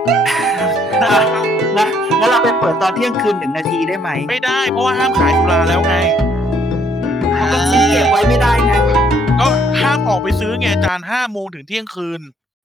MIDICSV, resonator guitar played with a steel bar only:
0, 0, Header, 1, 2, 480
1, 0, Start_track
1, 0, Tempo, 512821
1, 1015, Time_signature, 4, 2, 24, 8
1, 10185, End_track
2, 0, Start_track
2, 0, Title_t, "Resonator guitar played with a steel bar"
2, 0, Program_c, 0, 25
2, 70, Note_on_c, 0, 79, 100
2, 219, Note_off_c, 0, 79, 0
2, 242, Note_on_c, 0, 83, 77
2, 385, Note_off_c, 0, 83, 0
2, 399, Note_on_c, 0, 79, 75
2, 538, Note_off_c, 0, 79, 0
2, 542, Note_on_c, 0, 76, 79
2, 694, Note_off_c, 0, 76, 0
2, 707, Note_on_c, 0, 74, 65
2, 856, Note_off_c, 0, 74, 0
2, 870, Note_on_c, 0, 79, 76
2, 1018, Note_off_c, 0, 79, 0
2, 1046, Note_on_c, 0, 76, 68
2, 1186, Note_off_c, 0, 76, 0
2, 1187, Note_on_c, 0, 71, 78
2, 1336, Note_off_c, 0, 71, 0
2, 1343, Note_on_c, 0, 69, 71
2, 1489, Note_on_c, 0, 71, 74
2, 1494, Note_off_c, 0, 69, 0
2, 1646, Note_off_c, 0, 71, 0
2, 1665, Note_on_c, 0, 69, 72
2, 1803, Note_on_c, 0, 67, 68
2, 1814, Note_off_c, 0, 69, 0
2, 1963, Note_off_c, 0, 67, 0
2, 1977, Note_on_c, 0, 64, 82
2, 2104, Note_off_c, 0, 64, 0
2, 2115, Note_on_c, 0, 64, 100
2, 3053, Note_off_c, 0, 64, 0
2, 4679, Note_on_c, 0, 79, 82
2, 4815, Note_on_c, 0, 83, 78
2, 4839, Note_off_c, 0, 79, 0
2, 4986, Note_on_c, 0, 79, 77
2, 4987, Note_off_c, 0, 83, 0
2, 5147, Note_on_c, 0, 76, 69
2, 5152, Note_off_c, 0, 79, 0
2, 5306, Note_on_c, 0, 71, 79
2, 5313, Note_off_c, 0, 76, 0
2, 5463, Note_on_c, 0, 74, 82
2, 5473, Note_off_c, 0, 71, 0
2, 5631, Note_off_c, 0, 74, 0
2, 5632, Note_on_c, 0, 76, 90
2, 6571, Note_off_c, 0, 76, 0
2, 7232, Note_on_c, 0, 79, 82
2, 7386, Note_on_c, 0, 76, 71
2, 7396, Note_off_c, 0, 79, 0
2, 7532, Note_on_c, 0, 79, 74
2, 7553, Note_off_c, 0, 76, 0
2, 7698, Note_on_c, 0, 74, 83
2, 7706, Note_off_c, 0, 79, 0
2, 7869, Note_off_c, 0, 74, 0
2, 7877, Note_on_c, 0, 71, 85
2, 8033, Note_on_c, 0, 67, 74
2, 8039, Note_off_c, 0, 71, 0
2, 8172, Note_on_c, 0, 71, 70
2, 8197, Note_off_c, 0, 67, 0
2, 8346, Note_off_c, 0, 71, 0
2, 8371, Note_on_c, 0, 64, 73
2, 8519, Note_off_c, 0, 64, 0
2, 8523, Note_on_c, 0, 63, 80
2, 9459, Note_off_c, 0, 63, 0
2, 10185, End_track
0, 0, End_of_file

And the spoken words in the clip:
อะงั้นงั้นเราไปเปิดตอนเที่ยงคืนหนึ่งนาทีได้ไหม ไม่ได้ เพราะว่าห้ามขายสุราแล้วไงอืมเขาก็ทิ้งเก็บไว้ไม่ได้ไงก็ห้ามออกไปซื้อไงอาจารย์ห้าโมงถึงเที่ยงคืน